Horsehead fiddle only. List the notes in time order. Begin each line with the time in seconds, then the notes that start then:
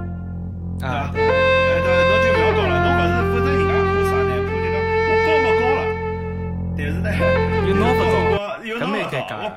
1.16 A4
1.29 C5
1.85 C5
2.35 A4
2.52 F4
3.20 G4
4.48 A4
7.19 C5
7.36 A4
7.49 A4
7.60 G4
7.71 G4
7.85 A4
8.33 G4